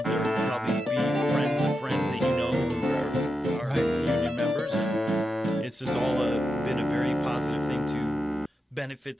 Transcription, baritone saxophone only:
X:1
M:3/4
L:1/8
Q:"Swing" 1/4=195
K:Dm
V:1 name="Baritone saxophone" clef=bass
A,,6 | D,6 | G,,2 F,,2 E,,2 | D,,6 |
E,,4 z2 | A,,6 | D,,6- | D,,6 |]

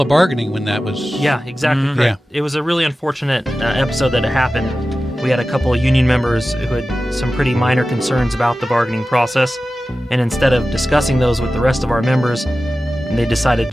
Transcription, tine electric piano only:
X:1
M:4/4
L:1/16
Q:"Swing 16ths" 1/4=70
K:G
V:1 name="Tine electric piano"
[D,G,A,B,F]3 [D,G,A,B,F]2 [D,G,A,B,F] z8 z2 | [D,G,A,CG]3 [D,G,A,CG] z [D,G,A,CG]8- [D,G,A,CG]3 | [D,G,A,B,F]3 [D,G,A,B,F]2 [D,G,A,B,F] z8 z2 | [D,G,A,CG]3 [D,G,A,CG] z [D,G,A,CG]8- [D,G,A,CG]3 |]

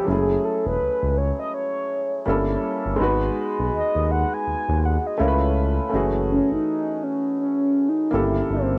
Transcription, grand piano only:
X:1
M:4/4
L:1/8
Q:"Swing 16ths" 1/4=82
K:F#dor
V:1 name="Grand piano"
[F,G,A,CEG]6 [=G,_B,_DEA]2 | [G,B,DFB]6 [A,CE^E^AB]2 | [E,A,CFG]6 [_D,_B,E=GA]2 |]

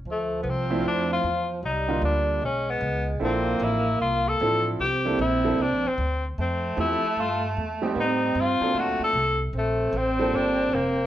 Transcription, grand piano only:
X:1
M:4/4
L:1/8
Q:"Swing" 1/4=152
K:Dm
V:1 name="Grand piano"
z3 [F,A,CDE]3 z2 | z [D,G,B,DF]3 z4 | [F,CDEA]3 z3 [F,CDEA]2 | z [G,B,DEA] z [G,B,DEA] z4 |
z2 [F,A,CEG] z4 [G,A,C_EG]- | [G,A,C_EG]2 z [B,,^F,CDA]3 z2 | z3 [G,B,DFA]3 z2 |]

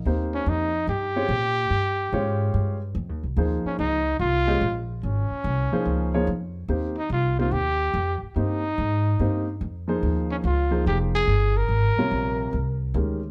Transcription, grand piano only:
X:1
M:4/4
L:1/8
Q:"Swing" 1/4=144
K:Ebmix
V:1 name="Grand piano"
[B,CEGc]3 z2 [CDFAd] z2 | z2 [A,DFcd]3 z3 | [F,B,EAc]3 z2 [A,DGce] z2 | z3 [F,B,EAc]2 [F,B,EAd] z2 |
[B,CEGc] z2 [B,CEGc] z4 | [B,CEGc] z3 [B,CEGc] z2 [F,B,EAc]- | [F,B,EAc]2 z [F,B,EAc]3 z2 | z [C,G,FBd]3 z2 [E,A,DGB] z |]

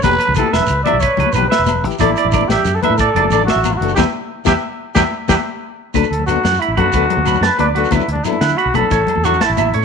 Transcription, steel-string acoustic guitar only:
X:1
M:12/8
L:1/8
Q:3/8=122
K:D
V:1 name="Steel-string acoustic guitar"
[E,B,EG] z [E,B,EG] z2 [E,B,EG] z2 [E,B,EG] z2 [E,EG] | [E,A,DA] z [E,A,D] z2 [E,A,DA] z2 [E,A,DA] z2 [E,A,DA] | [G,B,E] z2 [G,B,E] z2 [G,B,E] z [G,B,E] z3 | [F,DA] z [F,B,DA] z2 [F,B,DA] [F,B,DA] z [F,B,D] z2 [F,B,DA] |
[F,B,DA] z [F,B,DA] z2 [F,B,DA] [EA] z [CEA] z2 [CEA] |]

